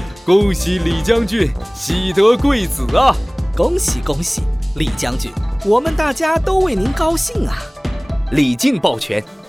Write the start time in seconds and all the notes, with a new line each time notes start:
0.06 closed hi-hat, shaker
0.16 open hi-hat, shaker
0.31 closed hi-hat, shaker
0.41 B1, kick, closed hi-hat, shaker
0.56 shaker
0.66 open hi-hat, shaker
0.81 B1, closed hi-hat, shaker
0.90 kick, snare, closed hi-hat, shaker
1.06 shaker
1.15 B1, open hi-hat, shaker
1.30 closed hi-hat, shaker
1.40 kick, closed hi-hat, shaker
1.55 B1, closed hi-hat, shaker
1.65 open hi-hat, shaker
1.80 closed hi-hat, shaker
1.90 B1, kick, snare, closed hi-hat, shaker
2.05 closed hi-hat, shaker
2.14 open hi-hat, shaker
2.29 closed hi-hat, shaker
2.39 A1, kick, closed hi-hat, shaker
2.54 shaker
2.64 open hi-hat, shaker
2.79 A1, closed hi-hat, shaker
2.89 kick, snare, closed hi-hat, shaker
3.04 snare, shaker
3.14 A1, open hi-hat, shaker
3.29 closed hi-hat, shaker
3.38 kick, closed hi-hat, shaker
3.53 A1, closed hi-hat, shaker
3.63 open hi-hat, shaker
3.78 closed hi-hat, shaker
3.88 E1, kick, snare, closed hi-hat, shaker
4.03 closed hi-hat, shaker
4.13 open hi-hat, shaker
4.28 closed hi-hat, shaker
4.37 F#1, kick, closed hi-hat, shaker
4.53 shaker
4.62 open hi-hat, shaker
4.77 F#1, closed hi-hat, shaker
4.87 kick, snare, closed hi-hat, shaker
5.02 shaker
5.12 F#1, open hi-hat, shaker
5.27 closed hi-hat, shaker
5.37 kick, closed hi-hat, shaker
5.52 F#1, closed hi-hat, shaker
5.61 open hi-hat, shaker
5.76 closed hi-hat, shaker
5.86 F#1, kick, snare, closed hi-hat, shaker
6.01 closed hi-hat, shaker
6.11 open hi-hat, shaker
6.26 closed hi-hat, shaker
6.36 E1, kick, closed hi-hat, shaker
6.51 shaker
6.61 open hi-hat, shaker
6.76 E1, closed hi-hat, shaker
6.85 kick, snare, closed hi-hat, shaker
7.01 shaker
7.10 E1, open hi-hat, shaker
7.25 closed hi-hat, shaker
7.35 kick, closed hi-hat, shaker
7.50 E1, closed hi-hat, shaker
7.60 open hi-hat, shaker
7.75 closed hi-hat, shaker
7.85 E1, kick, snare, closed hi-hat, shaker
8.00 closed hi-hat, shaker
8.09 F#1, kick